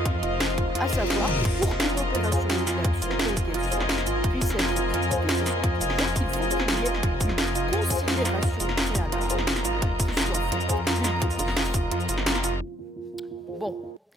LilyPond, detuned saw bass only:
\new Staff \with { instrumentName = "Detuned saw bass" } { \clef bass \time 4/4 \key f \minor \tempo 4 = 172 f,8 f,,4. f,8 ges,,4 f,,8 | f,,8 f,,4. f,2~ | f,8 f,,4. f,,8 f,,4 aes,,8 | f,,8 f,,4. f,2~ |
f,8 f,,4. f,,2 | f,,8 f,,4. f,2~ | f,8 f,,4. f,,8 f,,4 aes,,8 | f,,8 f,,4. f,2~ |
f,8 f,,4. f,8 ges,,4 f,,8 | r1 | }